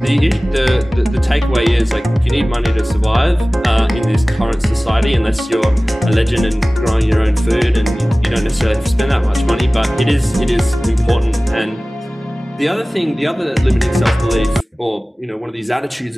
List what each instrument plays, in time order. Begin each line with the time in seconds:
Already playing: tine electric piano C#4 F4 G#4 C5
0.07 analog synth bass A#2, closed hi-hat
0.18 synth arpeggio sound A#3, kick
0.31 tine electric piano C#4 F4 G#4 C5, finger snap, closed hi-hat, mid tom, muted conga
0.43 analog synth bass F1, low conga
0.56 closed hi-hat
0.67 synth arpeggio sound G#3, tine electric piano C#4 F4 G#4 C#5, finger snap, kick, mid tom, muted conga
0.81 closed hi-hat
0.92 analog synth bass A#1, synth arpeggio sound A#3, kick
1.05 synth arpeggio sound G#3, closed hi-hat, muted conga, high conga
1.17 tine electric piano C#4 F4 G#4 C5, kick
1.30 analog synth bass A#1, high conga
1.42 synth arpeggio sound C#4
1.55 tine electric piano C#4 F4 G#4 C5, synth arpeggio sound F4, closed hi-hat, muted conga
1.66 analog synth bass A#1, synth arpeggio sound A#3, finger snap, kick
1.80 closed hi-hat, high conga
1.91 tine electric piano C#4 F4 G#4 C5, finger snap, muted conga
2.05 analog synth bass A#2, synth arpeggio sound F3, closed hi-hat, high conga
2.16 kick
2.29 tine electric piano C#4 F4 G#4 C5, synth arpeggio sound A#4, closed hi-hat, mid tom, muted conga
2.40 analog synth bass F1, synth arpeggio sound A#3, high conga, low conga
2.54 closed hi-hat
2.65 tine electric piano C#4 F4 G#4 C#5, synth arpeggio sound F4, finger snap, kick, muted conga
2.79 synth arpeggio sound F4, closed hi-hat
2.90 analog synth bass A#1, synth arpeggio sound A#3, kick, high conga, low conga
3.04 closed hi-hat, mid tom, muted conga
3.15 tine electric piano C#4 F4 G#4 C5, synth arpeggio sound G#4, kick
3.29 analog synth bass A#1
3.40 synth arpeggio sound A#3
3.53 tine electric piano C#4 F4 G#4 C5, closed hi-hat, muted conga
3.65 analog synth bass A#1, finger snap, kick
3.78 synth arpeggio sound G#4, closed hi-hat, high conga
3.89 synth arpeggio sound A#3, tine electric piano C#4 F4 G#4 C5, finger snap, muted conga, low conga
4.03 analog synth bass A#2, closed hi-hat
4.14 synth arpeggio sound A#3, kick
4.28 tine electric piano C#4 F4 G#4 C5, finger snap, closed hi-hat, mid tom, muted conga
4.38 analog synth bass F1, high conga, low conga
4.53 closed hi-hat
4.64 synth arpeggio sound G#3, tine electric piano C#4 F4 G#4 C#5, finger snap, kick, mid tom, muted conga, high conga
4.78 closed hi-hat
4.89 analog synth bass A#1, synth arpeggio sound A#3, kick
5.01 synth arpeggio sound G#3, closed hi-hat, muted conga, high conga
5.14 tine electric piano C#4 F4 G#4 C5, kick
5.27 analog synth bass G#1, high conga
5.38 synth arpeggio sound C#4
5.52 tine electric piano C#4 F4 G#4 C5, synth arpeggio sound F4, closed hi-hat, muted conga
5.63 analog synth bass A#1, string section C#3 F3 G#3 A#3 F4, synth arpeggio sound A#3, finger snap, kick, shaker
5.77 closed hi-hat, high conga, shaker
5.88 tine electric piano C#4 F4 G#4 C5, finger snap, open hi-hat, muted conga, shaker
6.02 analog synth bass A#2, synth arpeggio sound F3, closed hi-hat, high conga, shaker
6.12 synth arpeggio sound A#4, kick, shaker
6.27 tine electric piano C#4 F4 G#4 C5, closed hi-hat, mid tom, muted conga, shaker
6.37 analog synth bass F1, synth arpeggio sound A#3, open hi-hat, high conga, low conga, shaker
6.51 closed hi-hat, shaker
6.62 tine electric piano C#4 F4 G#4 C#5, synth arpeggio sound F4, finger snap, kick, muted conga, shaker
6.76 synth arpeggio sound F4, closed hi-hat, shaker
6.87 analog synth bass A#1, synth arpeggio sound A#3, kick, open hi-hat, high conga, low conga, shaker
7.01 closed hi-hat, mid tom, muted conga, shaker
7.12 tine electric piano C#4 F4 G#4 C5, synth arpeggio sound G#4, kick, shaker
7.25 analog synth bass A#1, shaker
7.37 synth arpeggio sound A#3, open hi-hat, shaker
7.50 tine electric piano C#4 F4 G#4 C5, closed hi-hat, muted conga, shaker
7.61 analog synth bass A#1, finger snap, kick, shaker
7.75 synth arpeggio sound G#4, closed hi-hat, high conga, shaker
7.86 synth arpeggio sound A#3, tine electric piano C#4 F4 G#4 C5, finger snap, open hi-hat, muted conga, low conga, shaker
8.00 analog synth bass A#2, closed hi-hat, shaker
8.11 synth arpeggio sound A#3, kick, shaker
8.25 tine electric piano C#4 F4 G#4 C5, finger snap, closed hi-hat, mid tom, muted conga, shaker
8.36 analog synth bass F1, open hi-hat, low conga, shaker
8.49 closed hi-hat, shaker
8.60 synth arpeggio sound G#3, tine electric piano C#4 F4 G#4 C#5, finger snap, kick, mid tom, muted conga, shaker
8.74 closed hi-hat, shaker
8.86 analog synth bass A#1, synth arpeggio sound A#3, kick, open hi-hat, shaker
8.99 synth arpeggio sound G#3, closed hi-hat, muted conga, high conga, shaker
9.10 tine electric piano C#4 F4 G#4 C5, kick, shaker
9.24 analog synth bass A#1, high conga, shaker
9.35 synth arpeggio sound C#4, open hi-hat, shaker
9.49 tine electric piano C#4 F4 G#4 C5, synth arpeggio sound F4, closed hi-hat, muted conga, shaker
9.59 analog synth bass A#1, synth arpeggio sound A#3, finger snap, kick, shaker
9.74 closed hi-hat, high conga, shaker
9.83 tine electric piano C#4 F4 G#4 C5, finger snap, open hi-hat, muted conga, shaker
9.98 analog synth bass A#2, synth arpeggio sound F3, closed hi-hat, high conga, shaker
10.10 synth arpeggio sound A#4, kick, shaker
10.23 tine electric piano C#4 F4 G#4 C5, closed hi-hat, mid tom, muted conga, shaker
10.34 analog synth bass F1, synth arpeggio sound A#3, open hi-hat, high conga, low conga, shaker
10.48 closed hi-hat, shaker
10.59 tine electric piano C#4 F4 G#4 C#5, synth arpeggio sound F4, finger snap, kick, muted conga, shaker
10.73 synth arpeggio sound F4, closed hi-hat, shaker
10.84 analog synth bass A#1, synth arpeggio sound A#3, kick, open hi-hat, high conga, low conga, shaker
10.97 closed hi-hat, mid tom, muted conga, shaker
11.09 tine electric piano C#4 F4 G#4 C5, synth arpeggio sound G#4, kick, shaker
11.22 analog synth bass A#1, shaker
11.33 synth arpeggio sound A#3, open hi-hat, shaker
11.47 tine electric piano C#4 F4 G#4 C5, closed hi-hat, muted conga, shaker
13.57 analog synth bass A#1, string section C#3 F3 G#3 A#3 F4, synth arpeggio sound A#3, finger snap, kick, sub drop, shaker
13.70 closed hi-hat, high conga, low conga, shaker
13.81 tine electric piano C#4 F4 G#4 C5, finger snap, open hi-hat, muted conga, shaker
13.95 analog synth bass A#2, synth arpeggio sound F3, closed hi-hat, high conga, low conga, shaker
14.06 synth arpeggio sound A#4, analog synth lead C#5, kick, clap, shaker
14.19 tine electric piano C#4 F4 G#4 C5, closed hi-hat, mid tom, muted conga, shaker
14.30 analog synth bass F1, synth arpeggio sound A#3, open hi-hat, shaker
14.45 closed hi-hat, shaker
14.56 tine electric piano C#4 F4 G#4 C#5, synth arpeggio sound F4, analog synth lead F5, finger snap, kick, muted conga, shaker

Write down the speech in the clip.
The the the, the takeaway is like you need money to survive uh, in this current society, unless you're a legend and growing your own food, and you, you don't necessarily have to spend that much money. But it is it is important. And the other thing, the other limiting self belief, or you know, one of these attitudes